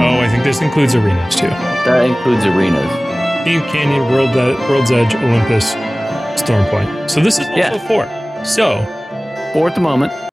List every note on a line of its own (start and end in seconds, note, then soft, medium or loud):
0.00 0.11 A#4 medium
0.00 0.11 A#5 loud
0.00 0.12 A#5 loud
0.08 0.19 F1 medium
0.08 0.34 F2 medium
0.08 1.54 A3 medium
0.08 1.55 C4 medium
0.08 1.56 F4 medium
0.08 0.36 A5 loud
0.12 0.20 F2 medium
0.12 0.20 C4 medium
0.12 0.35 A4 loud
0.12 0.37 A5 loud
0.35 0.44 F1 medium
0.35 0.58 F2 medium
0.35 0.44 F2 medium
0.35 0.44 C4 medium
0.35 0.59 G4 loud
0.35 0.44 G5 loud
0.35 0.61 G5 medium
0.60 0.69 F1 medium
0.60 0.83 F2 medium
0.60 0.70 F2 medium
0.60 0.69 C4 medium
0.60 0.87 A#4 medium
0.60 0.86 A#5 loud
0.60 0.69 A#5 loud
0.85 0.93 F1 medium
0.85 1.08 F2 medium
0.85 0.94 F2 medium
0.85 0.94 C4 medium
0.85 1.25 A4 medium
0.85 1.23 A5 medium
0.85 1.23 A5 loud
1.10 1.18 F1 medium
1.10 1.32 F2 medium
1.10 1.19 F2 medium
1.10 1.18 C4 medium
1.23 1.37 G4 medium
1.23 1.35 G5 medium
1.23 1.36 G5 loud
1.35 1.43 F1 medium
1.35 1.58 F2 medium
1.35 1.44 F2 medium
1.35 1.43 C4 medium
1.35 1.63 F4 loud
1.35 1.60 F5 loud
1.35 1.61 F5 loud
1.56 2.28 A3 medium
1.56 2.31 C4 medium
1.56 1.67 C4 medium
1.56 2.32 F4 medium
1.56 1.96 D6 loud
1.60 1.68 F1 medium
1.60 1.83 F2 medium
1.60 1.69 F2 medium
1.60 1.97 D5 loud
1.60 1.98 D6 loud
1.85 1.93 F1 medium
1.85 1.93 F2 medium
1.85 2.07 F2 medium
1.85 1.93 C4 medium
1.97 2.11 C5 medium
1.97 2.10 C6 loud
1.97 2.10 C6 medium
2.09 2.17 F1 medium
2.09 2.32 F2 medium
2.09 2.18 F2 medium
2.09 2.17 C4 medium
2.09 2.36 A#4 loud
2.09 2.35 A#5 loud
2.09 2.35 A#5 medium
2.30 3.03 A3 medium
2.30 3.05 C#4 medium
2.30 3.06 G4 medium
2.30 2.58 A5 loud
2.34 2.42 E1 medium
2.34 2.57 E2 medium
2.34 2.43 E2 medium
2.34 2.43 C#4 medium
2.34 2.61 A4 loud
2.34 2.59 A5 loud
2.59 2.67 E1 medium
2.59 2.82 E2 medium
2.59 2.67 E2 medium
2.59 2.68 C#4 medium
2.59 2.85 D5 medium
2.59 2.84 D6 loud
2.83 2.92 E1 medium
2.83 3.06 E2 medium
2.83 2.92 E2 medium
2.83 2.92 C#4 medium
2.83 3.08 C#5 medium
2.83 3.09 C#6 medium
2.83 3.09 C#6 loud
3.04 3.79 A3 medium
3.04 3.79 D4 medium
3.04 3.80 F4 medium
3.08 3.16 F1 medium
3.08 3.16 F2 medium
3.08 3.31 F2 medium
3.08 3.17 D4 medium
3.08 3.48 E5 loud
3.08 3.46 E6 loud
3.33 3.42 F1 medium
3.33 3.56 F2 medium
3.33 3.41 F2 medium
3.33 3.42 D4 medium
3.46 3.58 D5 medium
3.46 3.58 D6 loud
3.46 3.58 D6 medium
3.58 3.66 F1 medium
3.58 3.66 F2 medium
3.58 3.81 F2 medium
3.58 3.68 D4 medium
3.58 3.83 C5 loud
3.58 3.83 C6 loud
3.58 3.84 C6 medium
3.79 4.53 A#3 medium
3.79 4.54 D4 medium
3.79 4.55 E4 medium
3.83 3.91 G1 medium
3.83 3.91 G2 medium
3.83 4.06 G2 medium
3.83 3.92 D4 medium
3.83 4.10 A#4 medium
3.83 4.08 A#5 loud
3.83 4.09 A#5 loud
4.08 4.17 G1 medium
4.08 4.16 G2 medium
4.08 4.31 G2 medium
4.08 4.16 D4 medium
4.08 4.32 E5 loud
4.08 4.33 E6 loud
4.08 4.34 E6 medium
4.32 4.42 G1 medium
4.32 4.41 G2 medium
4.32 4.56 G2 medium
4.32 4.41 D4 medium
4.32 4.40 D5 loud
4.32 4.41 D6 loud
4.32 4.59 D6 loud
4.53 5.27 A3 medium
4.53 5.29 D4 medium
4.53 5.30 F4 medium
4.58 4.66 A1 medium
4.58 4.66 A2 medium
4.58 4.80 A2 medium
4.58 4.66 D4 medium
4.58 4.95 C5 loud
4.58 4.95 C6 loud
4.83 4.91 A1 medium
4.83 4.91 A2 medium
4.83 5.06 A2 medium
4.83 4.92 D4 medium
4.96 5.09 A#4 medium
4.96 5.09 A#5 medium
5.07 5.16 A1 medium
5.07 5.31 A2 medium
5.07 5.16 A2 medium
5.07 5.16 D4 medium
5.07 5.32 A4 medium
5.07 5.15 A5 medium
5.07 5.16 A5 loud
5.28 6.03 A3 medium
5.28 6.05 C#4 medium
5.28 6.06 E4 medium
5.28 5.70 G5 loud
5.33 5.42 A1 medium
5.33 5.56 A2 medium
5.33 5.42 A2 medium
5.33 5.41 C#4 medium
5.33 5.69 G4 medium
5.33 5.70 G5 loud
5.58 5.67 A1 medium
5.58 5.81 A2 medium
5.58 5.67 A2 medium
5.58 5.67 C#4 medium
5.70 5.75 F4 medium
5.70 5.83 F5 medium
5.81 5.92 A1 medium
5.81 6.06 A2 medium
5.81 5.92 A2 medium
5.81 5.92 C#4 medium
5.81 5.89 E4 medium
5.81 6.09 E5 loud
5.81 6.09 E5 medium
6.04 7.55 A3 medium
6.04 7.55 D4 medium
6.04 7.56 F4 medium
6.09 6.17 D2 medium
6.09 6.32 D3 medium
6.09 6.18 D3 medium
6.09 7.33 D4 loud
6.09 6.17 F4 medium
6.09 7.33 D5 loud
6.09 7.34 D5 medium
6.35 6.43 D2 medium
6.35 6.57 D3 medium
6.35 6.43 D3 medium
6.35 6.43 F4 medium
6.60 6.68 D2 medium
6.60 6.83 D3 medium
6.60 6.69 D3 medium
6.60 6.68 F4 medium
6.85 6.93 D2 medium
6.85 7.08 D3 medium
6.85 6.94 D3 medium
6.85 6.93 F4 medium
7.10 7.18 D2 medium
7.10 7.33 D3 medium
7.10 7.19 D3 medium
7.10 7.18 F4 medium
7.35 7.44 D2 medium
7.35 7.58 D3 medium
7.35 7.44 D3 medium
7.35 7.44 F4 medium
7.35 7.59 A5 medium
7.35 7.44 A5 medium
7.60 8.20 D2 soft
7.60 8.21 D2 soft
7.60 7.86 G5 soft
7.60 7.88 G5 medium
7.86 8.40 A3 soft
7.86 8.40 D4 soft
7.86 8.40 F4 soft
7.86 8.09 F5 medium
7.86 8.11 F5 soft
8.10 8.29 F4 soft
8.10 8.30 A4 soft
8.10 8.18 E5 medium
8.10 8.35 E5 soft
8.35 8.95 A2 soft
8.35 8.96 A2 soft
8.35 8.62 D5 medium
8.35 8.61 D5 soft
8.61 8.97 A3 soft
8.61 8.97 D4 soft
8.61 8.97 F4 soft
8.61 8.85 C5 medium
8.61 8.85 C5 soft
8.85 9.04 F4 soft
8.85 9.04 A4 soft
8.85 9.10 D5 medium
8.85 9.11 D5 soft
9.10 9.70 C#2 medium
9.10 9.70 C#2 soft
9.10 9.59 E5 medium
9.10 9.61 E5 soft
9.36 9.71 A3 soft
9.36 9.72 E4 soft
9.36 9.72 G4 soft
9.60 9.79 G4 soft
9.60 9.79 A4 soft
9.60 9.85 G5 medium
9.60 9.85 G5 soft
9.86 10.29 D2 medium
9.86 10.29 D2 soft
9.86 10.29 F5 medium
10.10 10.29 A3 soft
10.10 10.29 D4 soft
10.10 10.29 F4 soft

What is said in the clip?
Oh, I think this includes arenas too. That includes arenas. King Canyon, World World's Edge, Olympus, Stormpoint. So this is also Yeah. four. So Four at the moment.